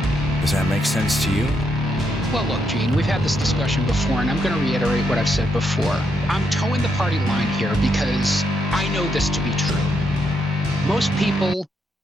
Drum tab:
CC |x-x-x-x---------|x-x-x-x-x-x-x-x-|x-x-x-x-x-x-x-x-|
SD |--------oo------|--------o-------|--------o-------|
T1 |-----------o----|----------------|----------------|
T2 |------------o---|----------------|----------------|
FT |--------------oo|----------------|----------------|
BD |o-----o---------|o-----o---------|o-----o---------|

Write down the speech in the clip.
Does that make sense to you? Well, look, Gene, we've had this discussion before, and I'm going to reiterate what I've said before. I'm toeing the party line here because I know this to be true. most people